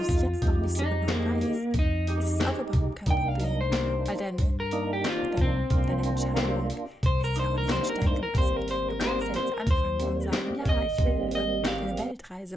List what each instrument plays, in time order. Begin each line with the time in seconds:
Already playing: tonewheel organ G#3 D#4 F4, clean electric guitar F4
0.09 fingered electric bass F2, kick, closed hi-hat
0.42 fingered electric bass F2, tonewheel organ G#3 D#4 G4, kick, closed hi-hat
0.75 clean electric guitar D#4, closed hi-hat
1.08 clean electric guitar D#3 G#3 A#3 C4 G#4, snare, closed hi-hat
1.41 closed hi-hat
1.74 fingered electric bass F2, kick, closed hi-hat
1.79 clean electric guitar D#4
2.07 tonewheel organ G#3 D#4 G4, closed hi-hat
2.40 clean electric guitar D#3 G#3 C4 G#4, snare, closed hi-hat
2.73 fingered electric bass C2, kick, closed hi-hat
3.06 fingered electric bass C2, tonewheel organ A#3 D4 D#4, kick, closed hi-hat
3.10 clean electric guitar G5
3.28 clean electric guitar F5
3.40 closed hi-hat
3.44 clean electric guitar D#5
3.61 clean electric guitar C5
3.72 clean electric guitar D#3 A#3 C4 G4, snare, closed hi-hat
4.06 closed hi-hat
4.38 fingered electric bass G2, kick, closed hi-hat
4.60 clean electric guitar A#4
4.71 tonewheel organ A#3 D4 D#4, closed hi-hat
4.93 clean electric guitar G4
5.04 clean electric guitar D#3 A#3 C4 G4, snare, closed hi-hat
5.09 clean electric guitar F4
5.22 muted fingered electric bass stroke
5.37 fingered electric bass C2, kick, closed hi-hat
5.41 clean electric guitar C4
5.70 fingered electric bass C2, tonewheel organ A#3 D4 F4, kick, closed hi-hat
6.03 closed hi-hat
6.36 clean electric guitar D#3 A#3 C4 G4, snare, closed hi-hat
6.70 closed hi-hat
7.03 fingered electric bass C2, clean electric guitar C5, kick, closed hi-hat
7.24 clean electric guitar A#4
7.36 tonewheel organ A#3 D4 D#4, clean electric guitar C5, closed hi-hat
7.58 clean electric guitar A#4
7.68 clean electric guitar D#3 A#3 C4 G4 C5, snare, closed hi-hat
7.90 clean electric guitar A#4
8.02 fingered electric bass G2, kick, closed hi-hat
8.06 clean electric guitar C5
8.20 clean electric guitar A#4, muted fingered electric bass stroke
8.35 fingered electric bass G#1, tonewheel organ G3 A#3 C4, clean electric guitar C5, kick, closed hi-hat
8.56 clean electric guitar A#4
8.68 clean electric guitar C5, closed hi-hat
8.89 clean electric guitar A#4
9.00 clean electric guitar D#3 G#3 C4 G4 C5, snare, closed hi-hat
9.21 clean electric guitar A#4
9.34 clean electric guitar C5, snare, closed hi-hat
9.54 clean electric guitar A#4
9.67 fingered electric bass D#2, clean electric guitar C5, kick, closed hi-hat
9.99 tonewheel organ G3 A#3 C4, closed hi-hat
10.32 clean electric guitar D#3 G#3 C4 G4, snare, closed hi-hat
10.50 muted fingered electric bass stroke
10.65 fingered electric bass G#1, clean electric guitar D#5, kick, closed hi-hat
10.98 fingered electric bass G#1, tonewheel organ G3 A#3 C4, kick, closed hi-hat
11.31 clean electric guitar D#5, closed hi-hat
11.64 clean electric guitar D#3 G#3 C4 G4 F5, snare, closed hi-hat
11.97 closed hi-hat